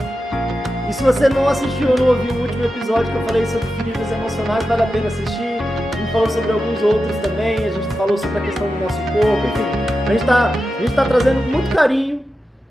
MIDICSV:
0, 0, Header, 1, 7, 480
1, 0, Start_track
1, 0, Key_signature, -5, "major"
1, 0, Tempo, 659341
1, 955, Time_signature, 4, 2, 24, 8
1, 8569, End_track
2, 0, Start_track
2, 0, Title_t, "Lead electric guitar"
2, 0, Program_c, 0, 29
2, 0, Note_on_c, 0, 77, 85
2, 717, Note_on_c, 0, 73, 79
2, 736, Note_off_c, 0, 77, 0
2, 782, Note_off_c, 0, 73, 0
2, 955, Note_on_c, 0, 72, 85
2, 1436, Note_on_c, 0, 70, 77
2, 1449, Note_off_c, 0, 72, 0
2, 1909, Note_off_c, 0, 70, 0
2, 1917, Note_on_c, 0, 70, 80
2, 2386, Note_off_c, 0, 70, 0
2, 2395, Note_on_c, 0, 70, 77
2, 2741, Note_off_c, 0, 70, 0
2, 2875, Note_on_c, 0, 68, 85
2, 3326, Note_off_c, 0, 68, 0
2, 3356, Note_on_c, 0, 68, 78
2, 3806, Note_off_c, 0, 68, 0
2, 3838, Note_on_c, 0, 77, 89
2, 4078, Note_on_c, 0, 73, 80
2, 4084, Note_off_c, 0, 77, 0
2, 4316, Note_off_c, 0, 73, 0
2, 4319, Note_on_c, 0, 75, 83
2, 4792, Note_off_c, 0, 75, 0
2, 4795, Note_on_c, 0, 73, 81
2, 6206, Note_off_c, 0, 73, 0
2, 6480, Note_on_c, 0, 77, 81
2, 6701, Note_off_c, 0, 77, 0
2, 6721, Note_on_c, 0, 75, 97
2, 6956, Note_off_c, 0, 75, 0
2, 6959, Note_on_c, 0, 73, 100
2, 7434, Note_off_c, 0, 73, 0
2, 7437, Note_on_c, 0, 72, 94
2, 7659, Note_off_c, 0, 72, 0
2, 7679, Note_on_c, 0, 70, 89
2, 8368, Note_off_c, 0, 70, 0
2, 8401, Note_on_c, 0, 68, 85
2, 8569, Note_off_c, 0, 68, 0
2, 8569, End_track
3, 0, Start_track
3, 0, Title_t, "Grand piano"
3, 0, Program_c, 1, 0
3, 0, Control_c, 1, 64, 127
3, 0, Note_on_c, 1, 61, 63
3, 0, Note_on_c, 1, 65, 60
3, 0, Note_on_c, 1, 68, 58
3, 0, Note_on_c, 1, 70, 72
3, 230, Note_off_c, 1, 61, 0
3, 230, Note_on_c, 1, 61, 69
3, 234, Note_off_c, 1, 65, 0
3, 234, Note_on_c, 1, 65, 64
3, 236, Note_off_c, 1, 68, 0
3, 236, Note_on_c, 1, 68, 65
3, 238, Note_off_c, 1, 70, 0
3, 238, Note_on_c, 1, 70, 75
3, 800, Note_off_c, 1, 61, 0
3, 802, Note_off_c, 1, 65, 0
3, 803, Note_off_c, 1, 68, 0
3, 804, Note_off_c, 1, 70, 0
3, 952, Note_on_c, 1, 61, 69
3, 955, Note_on_c, 1, 65, 64
3, 958, Note_on_c, 1, 66, 64
3, 959, Note_on_c, 1, 70, 74
3, 966, Control_c, 1, 64, 0
3, 1109, Control_c, 1, 64, 127
3, 1702, Note_off_c, 1, 61, 0
3, 1704, Note_off_c, 1, 65, 0
3, 1705, Note_off_c, 1, 66, 0
3, 1706, Note_off_c, 1, 70, 0
3, 2149, Note_on_c, 1, 61, 70
3, 2152, Note_on_c, 1, 65, 62
3, 2156, Note_on_c, 1, 66, 66
3, 2158, Note_on_c, 1, 70, 76
3, 2719, Note_off_c, 1, 61, 0
3, 2721, Note_off_c, 1, 65, 0
3, 2723, Note_off_c, 1, 66, 0
3, 2724, Note_off_c, 1, 70, 0
3, 2872, Note_on_c, 1, 61, 67
3, 2875, Note_on_c, 1, 65, 62
3, 2878, Note_on_c, 1, 68, 65
3, 2881, Note_on_c, 1, 72, 73
3, 2885, Control_c, 1, 64, 0
3, 3010, Control_c, 1, 64, 127
3, 3622, Note_off_c, 1, 61, 0
3, 3624, Note_off_c, 1, 65, 0
3, 3625, Note_off_c, 1, 68, 0
3, 3627, Note_off_c, 1, 72, 0
3, 4069, Note_on_c, 1, 61, 72
3, 4071, Note_on_c, 1, 65, 68
3, 4075, Note_on_c, 1, 68, 67
3, 4077, Note_on_c, 1, 73, 78
3, 4538, Note_off_c, 1, 61, 0
3, 4549, Note_on_c, 1, 61, 69
3, 4552, Note_on_c, 1, 63, 66
3, 4553, Note_off_c, 1, 65, 0
3, 4555, Note_off_c, 1, 68, 0
3, 4555, Note_on_c, 1, 66, 67
3, 4556, Note_off_c, 1, 73, 0
3, 4557, Note_on_c, 1, 70, 77
3, 4564, Control_c, 1, 64, 0
3, 4712, Control_c, 1, 64, 127
3, 5325, Note_off_c, 1, 61, 0
3, 5326, Note_off_c, 1, 63, 0
3, 5328, Note_off_c, 1, 66, 0
3, 5329, Note_off_c, 1, 70, 0
3, 5990, Note_on_c, 1, 61, 81
3, 5991, Note_on_c, 1, 63, 77
3, 5993, Note_on_c, 1, 75, 68
3, 5996, Note_on_c, 1, 66, 75
3, 5997, Note_on_c, 1, 70, 92
3, 6217, Note_off_c, 1, 75, 0
3, 6234, Note_on_c, 1, 78, 67
3, 6458, Note_off_c, 1, 78, 0
3, 6473, Note_on_c, 1, 82, 61
3, 6560, Note_off_c, 1, 61, 0
3, 6561, Note_off_c, 1, 63, 0
3, 6563, Note_off_c, 1, 66, 0
3, 6564, Note_off_c, 1, 70, 0
3, 6697, Note_off_c, 1, 82, 0
3, 6709, Note_on_c, 1, 61, 75
3, 6711, Note_on_c, 1, 65, 68
3, 6717, Note_on_c, 1, 68, 67
3, 6719, Note_on_c, 1, 70, 82
3, 6725, Control_c, 1, 64, 0
3, 6852, Control_c, 1, 64, 127
3, 6904, Note_off_c, 1, 61, 0
3, 6905, Note_off_c, 1, 65, 0
3, 6908, Note_off_c, 1, 68, 0
3, 6909, Note_off_c, 1, 70, 0
3, 6948, Note_on_c, 1, 61, 70
3, 6951, Note_on_c, 1, 65, 62
3, 6954, Note_on_c, 1, 68, 66
3, 6956, Note_on_c, 1, 70, 78
3, 7700, Note_off_c, 1, 61, 0
3, 7702, Note_off_c, 1, 65, 0
3, 7703, Note_off_c, 1, 68, 0
3, 7704, Note_off_c, 1, 70, 0
3, 8569, End_track
4, 0, Start_track
4, 0, Title_t, "Clean electric guitar"
4, 0, Program_c, 2, 27
4, 0, Note_on_c, 2, 56, 81
4, 88, Note_off_c, 2, 56, 0
4, 363, Note_on_c, 2, 53, 66
4, 442, Note_off_c, 2, 53, 0
4, 472, Note_on_c, 2, 53, 76
4, 568, Note_off_c, 2, 53, 0
4, 847, Note_on_c, 2, 56, 68
4, 924, Note_off_c, 2, 56, 0
4, 1194, Note_on_c, 2, 54, 73
4, 1289, Note_off_c, 2, 54, 0
4, 1326, Note_on_c, 2, 58, 74
4, 1404, Note_off_c, 2, 58, 0
4, 1675, Note_on_c, 2, 53, 69
4, 1770, Note_off_c, 2, 53, 0
4, 1809, Note_on_c, 2, 56, 66
4, 1886, Note_off_c, 2, 56, 0
4, 2048, Note_on_c, 2, 58, 73
4, 2125, Note_off_c, 2, 58, 0
4, 2156, Note_on_c, 2, 56, 70
4, 2250, Note_off_c, 2, 56, 0
4, 2393, Note_on_c, 2, 54, 72
4, 2488, Note_off_c, 2, 54, 0
4, 2764, Note_on_c, 2, 58, 69
4, 2842, Note_off_c, 2, 58, 0
4, 2873, Note_on_c, 2, 61, 81
4, 2968, Note_off_c, 2, 61, 0
4, 3245, Note_on_c, 2, 56, 81
4, 3323, Note_off_c, 2, 56, 0
4, 3484, Note_on_c, 2, 56, 73
4, 3562, Note_off_c, 2, 56, 0
4, 3594, Note_on_c, 2, 58, 73
4, 3689, Note_off_c, 2, 58, 0
4, 3833, Note_on_c, 2, 56, 83
4, 3928, Note_off_c, 2, 56, 0
4, 4205, Note_on_c, 2, 53, 68
4, 4283, Note_off_c, 2, 53, 0
4, 4314, Note_on_c, 2, 53, 81
4, 4408, Note_off_c, 2, 53, 0
4, 4685, Note_on_c, 2, 56, 69
4, 4763, Note_off_c, 2, 56, 0
4, 5031, Note_on_c, 2, 54, 76
4, 5127, Note_off_c, 2, 54, 0
4, 5164, Note_on_c, 2, 56, 74
4, 5242, Note_off_c, 2, 56, 0
4, 5513, Note_on_c, 2, 58, 70
4, 5608, Note_off_c, 2, 58, 0
4, 5645, Note_on_c, 2, 54, 60
4, 5723, Note_off_c, 2, 54, 0
4, 5886, Note_on_c, 2, 56, 70
4, 5964, Note_off_c, 2, 56, 0
4, 5993, Note_on_c, 2, 54, 68
4, 6088, Note_off_c, 2, 54, 0
4, 6233, Note_on_c, 2, 58, 78
4, 6328, Note_off_c, 2, 58, 0
4, 6605, Note_on_c, 2, 63, 65
4, 6683, Note_off_c, 2, 63, 0
4, 6712, Note_on_c, 2, 61, 90
4, 6807, Note_off_c, 2, 61, 0
4, 7087, Note_on_c, 2, 56, 83
4, 7164, Note_off_c, 2, 56, 0
4, 7328, Note_on_c, 2, 56, 83
4, 7405, Note_off_c, 2, 56, 0
4, 7433, Note_on_c, 2, 58, 86
4, 7528, Note_off_c, 2, 58, 0
4, 7674, Note_on_c, 2, 56, 90
4, 7769, Note_off_c, 2, 56, 0
4, 8047, Note_on_c, 2, 53, 69
4, 8124, Note_off_c, 2, 53, 0
4, 8154, Note_on_c, 2, 53, 88
4, 8249, Note_off_c, 2, 53, 0
4, 8527, Note_on_c, 2, 56, 75
4, 8569, Note_off_c, 2, 56, 0
4, 8569, End_track
5, 0, Start_track
5, 0, Title_t, "Fretless electric bass"
5, 0, Program_c, 3, 35
5, 233, Note_on_c, 3, 34, 92
5, 407, Note_off_c, 3, 34, 0
5, 475, Note_on_c, 3, 34, 93
5, 648, Note_off_c, 3, 34, 0
5, 715, Note_on_c, 3, 34, 82
5, 888, Note_off_c, 3, 34, 0
5, 954, Note_on_c, 3, 30, 96
5, 1127, Note_off_c, 3, 30, 0
5, 1195, Note_on_c, 3, 30, 90
5, 1368, Note_off_c, 3, 30, 0
5, 1435, Note_on_c, 3, 30, 91
5, 1608, Note_off_c, 3, 30, 0
5, 1674, Note_on_c, 3, 30, 88
5, 1942, Note_off_c, 3, 30, 0
5, 2156, Note_on_c, 3, 30, 87
5, 2329, Note_off_c, 3, 30, 0
5, 2394, Note_on_c, 3, 30, 91
5, 2567, Note_off_c, 3, 30, 0
5, 2635, Note_on_c, 3, 30, 87
5, 2808, Note_off_c, 3, 30, 0
5, 2872, Note_on_c, 3, 29, 98
5, 3046, Note_off_c, 3, 29, 0
5, 3114, Note_on_c, 3, 29, 87
5, 3287, Note_off_c, 3, 29, 0
5, 3353, Note_on_c, 3, 29, 87
5, 3527, Note_off_c, 3, 29, 0
5, 3592, Note_on_c, 3, 29, 88
5, 3861, Note_off_c, 3, 29, 0
5, 4072, Note_on_c, 3, 29, 89
5, 4246, Note_off_c, 3, 29, 0
5, 4313, Note_on_c, 3, 29, 92
5, 4487, Note_off_c, 3, 29, 0
5, 4552, Note_on_c, 3, 39, 90
5, 4899, Note_off_c, 3, 39, 0
5, 5034, Note_on_c, 3, 39, 91
5, 5207, Note_off_c, 3, 39, 0
5, 5274, Note_on_c, 3, 39, 94
5, 5447, Note_off_c, 3, 39, 0
5, 5513, Note_on_c, 3, 39, 92
5, 5782, Note_off_c, 3, 39, 0
5, 5995, Note_on_c, 3, 39, 88
5, 6168, Note_off_c, 3, 39, 0
5, 6235, Note_on_c, 3, 39, 91
5, 6408, Note_off_c, 3, 39, 0
5, 6474, Note_on_c, 3, 39, 87
5, 6647, Note_off_c, 3, 39, 0
5, 6714, Note_on_c, 3, 37, 98
5, 6887, Note_off_c, 3, 37, 0
5, 7084, Note_on_c, 3, 37, 86
5, 7163, Note_off_c, 3, 37, 0
5, 7193, Note_on_c, 3, 37, 93
5, 7366, Note_off_c, 3, 37, 0
5, 7431, Note_on_c, 3, 39, 86
5, 7700, Note_off_c, 3, 39, 0
5, 7914, Note_on_c, 3, 37, 90
5, 8087, Note_off_c, 3, 37, 0
5, 8153, Note_on_c, 3, 37, 111
5, 8326, Note_off_c, 3, 37, 0
5, 8395, Note_on_c, 3, 36, 85
5, 8568, Note_off_c, 3, 36, 0
5, 8569, End_track
6, 0, Start_track
6, 0, Title_t, "Cajon"
6, 236, Note_on_c, 9, 38, 39
6, 309, Note_off_c, 9, 38, 0
6, 475, Note_on_c, 9, 38, 106
6, 548, Note_off_c, 9, 38, 0
6, 718, Note_on_c, 9, 38, 33
6, 791, Note_off_c, 9, 38, 0
6, 955, Note_on_c, 9, 36, 97
6, 1027, Note_off_c, 9, 36, 0
6, 1090, Note_on_c, 9, 38, 27
6, 1163, Note_off_c, 9, 38, 0
6, 1196, Note_on_c, 9, 38, 38
6, 1269, Note_off_c, 9, 38, 0
6, 1435, Note_on_c, 9, 38, 103
6, 1508, Note_off_c, 9, 38, 0
6, 1674, Note_on_c, 9, 36, 84
6, 1747, Note_off_c, 9, 36, 0
6, 1914, Note_on_c, 9, 38, 44
6, 1987, Note_off_c, 9, 38, 0
6, 2155, Note_on_c, 9, 38, 38
6, 2228, Note_off_c, 9, 38, 0
6, 2393, Note_on_c, 9, 38, 111
6, 2466, Note_off_c, 9, 38, 0
6, 2634, Note_on_c, 9, 36, 92
6, 2707, Note_off_c, 9, 36, 0
6, 2874, Note_on_c, 9, 36, 94
6, 2947, Note_off_c, 9, 36, 0
6, 3007, Note_on_c, 9, 38, 30
6, 3079, Note_off_c, 9, 38, 0
6, 3115, Note_on_c, 9, 38, 38
6, 3187, Note_off_c, 9, 38, 0
6, 3352, Note_on_c, 9, 38, 102
6, 3425, Note_off_c, 9, 38, 0
6, 3594, Note_on_c, 9, 38, 36
6, 3667, Note_off_c, 9, 38, 0
6, 3834, Note_on_c, 9, 36, 90
6, 3906, Note_off_c, 9, 36, 0
6, 4073, Note_on_c, 9, 38, 40
6, 4146, Note_off_c, 9, 38, 0
6, 4314, Note_on_c, 9, 38, 111
6, 4386, Note_off_c, 9, 38, 0
6, 4554, Note_on_c, 9, 36, 99
6, 4626, Note_off_c, 9, 36, 0
6, 4794, Note_on_c, 9, 38, 44
6, 4866, Note_off_c, 9, 38, 0
6, 4926, Note_on_c, 9, 38, 30
6, 4999, Note_off_c, 9, 38, 0
6, 5033, Note_on_c, 9, 38, 40
6, 5106, Note_off_c, 9, 38, 0
6, 5272, Note_on_c, 9, 38, 102
6, 5345, Note_off_c, 9, 38, 0
6, 5513, Note_on_c, 9, 36, 82
6, 5586, Note_off_c, 9, 36, 0
6, 5754, Note_on_c, 9, 36, 91
6, 5827, Note_off_c, 9, 36, 0
6, 5992, Note_on_c, 9, 38, 37
6, 6065, Note_off_c, 9, 38, 0
6, 6234, Note_on_c, 9, 38, 113
6, 6306, Note_off_c, 9, 38, 0
6, 6475, Note_on_c, 9, 36, 93
6, 6548, Note_off_c, 9, 36, 0
6, 6714, Note_on_c, 9, 36, 103
6, 6787, Note_off_c, 9, 36, 0
6, 6955, Note_on_c, 9, 36, 91
6, 7028, Note_off_c, 9, 36, 0
6, 7194, Note_on_c, 9, 38, 104
6, 7266, Note_off_c, 9, 38, 0
6, 7435, Note_on_c, 9, 38, 40
6, 7508, Note_off_c, 9, 38, 0
6, 7675, Note_on_c, 9, 38, 47
6, 7748, Note_off_c, 9, 38, 0
6, 7808, Note_on_c, 9, 38, 32
6, 7881, Note_off_c, 9, 38, 0
6, 7913, Note_on_c, 9, 36, 98
6, 7986, Note_off_c, 9, 36, 0
6, 8155, Note_on_c, 9, 38, 120
6, 8228, Note_off_c, 9, 38, 0
6, 8569, End_track
7, 0, Start_track
7, 0, Title_t, "Muted clean electric guitar strokes"
7, 233, Note_on_c, 9, 29, 38
7, 305, Note_off_c, 9, 29, 0
7, 713, Note_on_c, 9, 29, 40
7, 785, Note_off_c, 9, 29, 0
7, 1087, Note_on_c, 9, 29, 43
7, 1160, Note_off_c, 9, 29, 0
7, 1436, Note_on_c, 9, 29, 42
7, 1509, Note_off_c, 9, 29, 0
7, 1917, Note_on_c, 9, 29, 41
7, 1990, Note_off_c, 9, 29, 0
7, 2632, Note_on_c, 9, 29, 40
7, 2705, Note_off_c, 9, 29, 0
7, 3115, Note_on_c, 9, 29, 42
7, 3187, Note_off_c, 9, 29, 0
7, 3354, Note_on_c, 9, 29, 44
7, 3427, Note_off_c, 9, 29, 0
7, 4072, Note_on_c, 9, 29, 40
7, 4145, Note_off_c, 9, 29, 0
7, 4553, Note_on_c, 9, 29, 39
7, 4626, Note_off_c, 9, 29, 0
7, 4924, Note_on_c, 9, 29, 46
7, 4997, Note_off_c, 9, 29, 0
7, 5274, Note_on_c, 9, 29, 45
7, 5346, Note_off_c, 9, 29, 0
7, 5755, Note_on_c, 9, 29, 40
7, 5827, Note_off_c, 9, 29, 0
7, 6472, Note_on_c, 9, 29, 38
7, 6544, Note_off_c, 9, 29, 0
7, 6953, Note_on_c, 9, 29, 48
7, 7026, Note_off_c, 9, 29, 0
7, 7195, Note_on_c, 9, 29, 44
7, 7268, Note_off_c, 9, 29, 0
7, 7915, Note_on_c, 9, 29, 41
7, 7988, Note_off_c, 9, 29, 0
7, 8393, Note_on_c, 9, 29, 44
7, 8465, Note_off_c, 9, 29, 0
7, 8569, End_track
0, 0, End_of_file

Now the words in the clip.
E se você não assistiu ou não ouviu o último episódio que eu falei sobre feridas emocionais, vale a pena assistir. A gente falou sobre alguns outros também, a gente falou sobre a questão do nosso corpo, enfim. A gente está tá trazendo com muito carinho